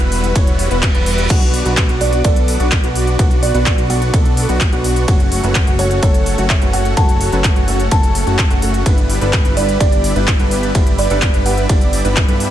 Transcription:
Already playing: B4 F#5 E6
0.00 E1 G3 B3 E4 F#4 B4, closed hi-hat
0.12 open hi-hat
0.24 closed hi-hat
0.36 E1 G3 B3 E4 F#4 C#5, kick, closed hi-hat, ride, reverse cymbal
0.47 closed hi-hat
0.59 open hi-hat
0.71 E1 G3 B3 E4 F#4 B4, closed hi-hat
0.83 kick, clap, closed hi-hat, ride
0.95 E1 G3 B3 E4 F#4 B4, closed hi-hat
1.06 open hi-hat
1.18 closed hi-hat
1.29 B1 B2 F#3 B3 D4 F#4 D5 F#5 D6, kick, closed hi-hat, crash, ride
1.42 closed hi-hat
1.54 open hi-hat
1.65 B1 B2 F#3 B3 D4 F#4 B4, closed hi-hat
1.77 kick, clap, closed hi-hat, ride
1.89 B1 B3 D4 F#4, closed hi-hat
2.00 B2 F#3 B3 D4 A4 D5, open hi-hat
2.13 closed hi-hat
2.24 B1 B2 F#3 B3 D4 A4 D5, kick, closed hi-hat, ride
2.36 closed hi-hat
2.48 open hi-hat
2.59 B1 B2 F#3 B3 D4 F#4, closed hi-hat
2.72 kick, clap, closed hi-hat, ride
2.83 B1 B2 F#3 B3 D4 F#4 B4, closed hi-hat
2.95 open hi-hat
3.07 closed hi-hat
3.18 B1 B2 F#3 B3 D4 F#4 C#6, kick, closed hi-hat, ride
3.31 closed hi-hat
3.43 D5, open hi-hat
3.54 B1 B2 F#3 B3 D4 F#4 B4 D5, closed hi-hat
3.66 kick, clap, closed hi-hat, ride
3.78 B1 B3 D4 F#4, closed hi-hat
3.89 B2 F#3 B3 D4 A4 F#5, open hi-hat
4.02 closed hi-hat
4.13 B1 B2 F#3 B3 D4 A4, kick, closed hi-hat, ride
4.25 closed hi-hat
4.37 open hi-hat
4.48 B1 B2 F#3 B3 D4 F#4, closed hi-hat
4.61 kick, clap, closed hi-hat, ride
4.72 B1 B2 F#3 B3 D4 F#4 B4, closed hi-hat
4.84 open hi-hat
4.96 closed hi-hat
5.08 F#1 F#3 A3 C#4 F#4 A4 C#5, kick, closed hi-hat, ride
5.20 closed hi-hat
5.32 open hi-hat
5.43 F#1 F#3 A3 C#4 F#4 B4, closed hi-hat
5.55 kick, clap, closed hi-hat, ride
5.67 F#1 A3 C#4 F#4, closed hi-hat
5.79 F#3 A3 C#4 A4 C#5, open hi-hat
5.91 closed hi-hat
6.02 F#1 F#3 A3 C#4 A4 C#5, kick, closed hi-hat, ride
6.14 closed hi-hat
6.26 open hi-hat
6.37 F#1 F#3 A3 C#4 F#4, closed hi-hat
6.50 E5, kick, clap, closed hi-hat, ride
6.61 F#1 F#3 A3 C#4 F#4 B4, closed hi-hat
6.73 F#5, open hi-hat
6.85 closed hi-hat
6.97 F#1 F#3 A3 C#4 F#4 A5, kick, closed hi-hat, ride
7.09 closed hi-hat
7.21 open hi-hat
7.32 F#1 F#3 A3 C#4 F#4 B4, closed hi-hat
7.44 kick, clap, closed hi-hat, ride
7.56 F#1 A3 C#4 F#4, closed hi-hat
7.67 F#3 A3 C#4 A4, open hi-hat
7.80 closed hi-hat
7.91 F#1 F#3 A3 C#4 A4 A5, kick, closed hi-hat, ride
8.03 closed hi-hat
8.15 open hi-hat
8.27 F#1 A3 C#4 F#4, closed hi-hat
8.39 kick, clap, closed hi-hat, ride
8.50 F#1 F#3 A3 C#4 F#4, closed hi-hat
8.62 F#3 A3 C#4 A4, open hi-hat
8.74 closed hi-hat
8.85 G1 G2 G3 B3 D4 E4 G4 B4 D5 E5 B5, kick, closed hi-hat, ride
8.98 closed hi-hat
9.10 open hi-hat
9.21 G1 G2 G3 B3 D4 E4 A4 B4, closed hi-hat
9.33 kick, clap, closed hi-hat, ride
9.45 G1 G3 B3 D4 E4 B4, closed hi-hat
9.56 G2 G3 B3 D4 G4 D5, open hi-hat
9.69 closed hi-hat
9.80 G1 G2 G3 B3 D4 E4 G4 D5, kick, closed hi-hat, ride
9.92 closed hi-hat
10.04 open hi-hat
10.15 G1 G2 G3 B3 D4 E4 B4, closed hi-hat
10.28 kick, clap, closed hi-hat, ride
10.39 G1 G2 G3 B3 D4 E4 A4 B4, closed hi-hat
10.51 open hi-hat
10.63 closed hi-hat
10.74 G1 G2 G3 B3 D4 E4 B4, kick, closed hi-hat, ride
10.87 closed hi-hat
10.98 D5, open hi-hat
11.10 G1 G2 G3 B3 D4 E4 A4 B4 D5, closed hi-hat
11.22 kick, clap, closed hi-hat, ride
11.34 G1 G3 B3 D4 E4 B4, closed hi-hat
11.45 G2 G3 B3 D4 G4 F#5, open hi-hat
11.58 closed hi-hat
11.69 G1 G2 G3 B3 D4 E4 G4 D5, kick, closed hi-hat, ride
11.81 closed hi-hat
11.93 open hi-hat
12.04 G1 G2 G3 B3 D4 E4 B4, closed hi-hat
12.17 kick, clap, closed hi-hat, ride
12.28 G2 G3 B3 D4 E4 A4 B4, closed hi-hat
12.40 open hi-hat

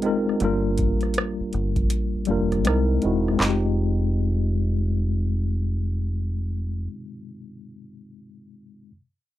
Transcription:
Already playing: G#3 C4 D#4 F4 A#4
0.02 G#3 C4 D#4 F4, closed hi-hat
0.06 A#4
0.29 cross-stick
0.40 G1 G3 A#3 D4 F4, closed hi-hat
0.45 A#4
0.78 kick, closed hi-hat
1.01 cross-stick, closed hi-hat
1.14 closed hi-hat
1.18 cross-stick
1.40 muted fingered electric bass stroke
1.53 G1, closed hi-hat
1.76 kick, closed hi-hat
1.90 closed hi-hat
2.15 muted fingered electric bass stroke
2.25 F1 G3 A#3 D4, closed hi-hat
2.30 F4 A#4
2.52 cross-stick, closed hi-hat
2.64 C2 G#3 C4 D#4 E4, cross-stick, closed hi-hat
2.69 A#4
3.02 E1 G#3 C4 D#4 E4, closed hi-hat
3.06 F#4
3.28 cross-stick
3.33 G#3
3.37 C4, clap, floor tom
3.41 F1 D#4, snare
3.45 F4 G4

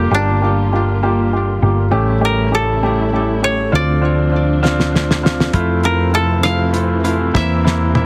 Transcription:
Already playing: D3 G3 A#3 F4 G4 A4
0.11 G1 A#3 D4 F4 G4
0.42 A#3 F4 G4
0.72 A#3 F4 G4
1.03 A#3 F4 G4
1.32 F4 G4
1.62 G1 A#3 F4 G4
1.91 A1 C#3 G3 A3 C#4 E4 G4
2.20 A3 C#4 G4
2.25 A#4
2.51 A3 C#4 G4 A4
2.83 A3 C#4 G4
3.13 A3 C#4 G4
3.42 A3 C#4 G4 C#5
3.72 D2 C3 F3 C4 D4 F4 D5
4.01 C4 D4 F4
4.31 C4 D4 F4
4.63 C4 D4 F4, snare
4.80 snare
4.93 C4 D4 F4, snare
5.11 snare
5.23 C4 D4 F4, snare
5.40 snare
5.53 F2 E3 A3 C4 E4 F4, kick, closed hi-hat
5.83 A3 E4 F4 A#4, closed hi-hat
6.12 A3 E4 F4 A4, closed hi-hat
6.43 A3 E4 F4 F5, cross-stick, closed hi-hat
6.73 A3 E4 F4, closed hi-hat
7.04 A3 E4 F4, closed hi-hat
7.34 E2 G3 A#3 C4 E4 E5, kick, snare
7.64 A#3 C4 E4, snare
7.95 A#3 C4 E4, high tom

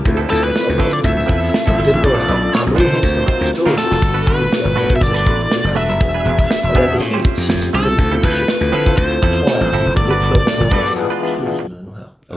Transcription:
0.04 D2 C4 E4 F4 A4, muted clean electric guitar stroke, kick, closed hi-hat
0.17 F3 C4 E4 A4
0.30 D2 F3 C4 E4 F4 A4 B4, closed hi-hat
0.43 B4, muted clean electric guitar stroke, closed hi-hat
0.55 muted clean electric guitar stroke, snare
0.68 D2, muted clean electric guitar stroke
0.78 D3 F3 C4 E4 F4 A4, kick, snare, closed hi-hat
0.92 D5, muted clean electric guitar stroke, closed hi-hat
1.03 D2 E5, muted clean electric guitar stroke, kick, closed hi-hat
1.17 muted clean electric guitar stroke
1.26 E2 F3 C4 E4 F4 A4 B4, kick, closed hi-hat
1.40 F3 C4 E4 A4, closed hi-hat
1.53 muted clean electric guitar stroke, snare
1.66 A1 F3 C4 E4 F4 A4, kick, closed hi-hat
1.77 G1 F3 C4 E4 A4, open hi-hat
1.90 A1, muted clean electric guitar stroke, closed hi-hat
2.02 B1 C#4 D4 F4 A4 D5, muted clean electric guitar stroke, kick, closed hi-hat
2.15 F3 B3 D4 A4
2.27 B1 F3 B3 C#4 D4 F4 A4 B4, closed hi-hat
2.43 closed hi-hat
2.51 C#5, muted clean electric guitar stroke, snare
2.64 B1, muted clean electric guitar stroke
2.75 B2 F3 B3 C#4 D4 F4 A4, kick, open hi-hat
2.79 A4 C5
2.90 muted clean electric guitar stroke, snare, closed hi-hat
3.01 D2 C4 F4 F#4 A#4, muted clean electric guitar stroke, kick, closed hi-hat
3.15 muted clean electric guitar stroke
3.26 F#3 C4 F4 F#4 A#4 C5, kick, closed hi-hat
3.39 D2 F#3 C4 F4 A#4, closed hi-hat
3.52 muted clean electric guitar stroke, snare
3.65 D3 F#3 C4 F4 F#4 A#4, snare
3.78 A4, snare
3.91 F1, muted clean electric guitar stroke, snare
4.02 G1 D4 F#4, muted clean electric guitar stroke, kick, crash
4.14 A3 D4 F#4 B4, closed hi-hat
4.26 G1 A3 D4 F#4 B4, kick, closed hi-hat
4.40 muted clean electric guitar stroke, closed hi-hat
4.51 muted clean electric guitar stroke, snare, tambourine
4.64 G1, muted clean electric guitar stroke
4.75 G2 A3 B3 D4 F#4 A4 B4, snare, closed hi-hat
4.89 B3 D4 F#4 A4, muted clean electric guitar stroke, kick, closed hi-hat
4.96 E5
5.00 G1 D5, muted clean electric guitar stroke, kick, closed hi-hat
5.14 A3 D4 F#4 B4
5.26 A1 A3 D4 F#4 B4, kick, closed hi-hat
5.40 muted clean electric guitar stroke, closed hi-hat
5.51 muted clean electric guitar stroke, snare, tambourine
5.64 F#1, muted clean electric guitar stroke
5.75 E1 A3 D4 F#4 B4 E5, open hi-hat
5.89 F#1, muted clean electric guitar stroke, closed hi-hat
6.00 E1 B3 D4 F#4 G#4, muted clean electric guitar stroke, kick, closed hi-hat
6.14 B3 D4 G#4 B4
6.25 E1 B3 D4 G#4 B4, closed hi-hat
6.38 muted clean electric guitar stroke, kick, closed hi-hat
6.51 muted clean electric guitar stroke, snare, tambourine
6.63 E1, muted clean electric guitar stroke
6.75 E2 B3 D4 F#4 G#4 B4, kick, closed hi-hat
6.88 B3 D4 F#4 G#4, muted clean electric guitar stroke, closed hi-hat
6.99 A2 C4 C#4 F4 G4, muted clean electric guitar stroke, closed hi-hat
7.13 A3 C#4 G4 C5, closed hi-hat
7.24 A3 C#4 G4 C5, kick, closed hi-hat
7.38 F2, muted clean electric guitar stroke, closed hi-hat
7.49 F2, muted clean electric guitar stroke, snare, tambourine
7.62 muted clean electric guitar stroke
7.73 C2 A3 C#4 G4 A4 C5, open hi-hat
7.87 muted clean electric guitar stroke, closed hi-hat
7.98 D2 C4 E4 F4 A4, muted clean electric guitar stroke, kick, closed hi-hat
8.12 F3 C4 E4 A4, closed hi-hat
8.22 D2 F3 C4 E4 A4 B4, kick, closed hi-hat
8.35 muted clean electric guitar stroke, closed hi-hat
8.47 muted clean electric guitar stroke, snare, tambourine
8.61 D2, muted clean electric guitar stroke, closed hi-hat
8.72 D3 F3 C4 E4 F4 A4, closed hi-hat
8.86 C4 E4 F4 A4, muted clean electric guitar stroke, kick, snare, closed hi-hat
8.97 D2 C5, kick, closed hi-hat
9.11 muted clean electric guitar stroke, closed hi-hat
9.22 E2 F3 C4 E4 A4, kick, closed hi-hat
9.36 muted clean electric guitar stroke, closed hi-hat
9.47 muted clean electric guitar stroke, snare, tambourine
9.61 A1, muted clean electric guitar stroke
9.72 G1 F3 C4 E4 A4, open hi-hat
9.86 F1, muted clean electric guitar stroke, closed hi-hat
9.96 G1 B3 D4 F#4 A4 D5, muted clean electric guitar stroke, kick, closed hi-hat
10.10 B3 D4 F#4 B4, closed hi-hat
10.21 G1 B3 D4 F#4 B4, closed hi-hat
10.35 muted clean electric guitar stroke, kick, closed hi-hat
10.47 muted clean electric guitar stroke, snare, tambourine
10.60 G1, muted clean electric guitar stroke
10.70 G2 B3 D4 F#4 A4 B4, kick, open hi-hat
10.84 B3 D4 F#4 A4, muted clean electric guitar stroke, snare, closed hi-hat
10.96 E3 B3 D4 F4 G#4, muted clean electric guitar stroke
11.10 G#3 D4 F4 B4
11.21 G#3 D4 F4 B4 D5 E5
11.35 muted clean electric guitar stroke
11.45 G#4 D5 F5, muted clean electric guitar stroke
11.59 muted clean electric guitar stroke

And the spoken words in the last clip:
øh, altså rent omkostningsmæssigt. Så på den måde har, har nogle hængsteholder forstået, at vi vil gerne være med til at skubbe noget i gang her i Danmark. Hvordan det helt præcis bliver med følgeprojektet, det tror jeg, vi bliver lidt klogere på, når vi har haft bestyrelsesmøde nu her.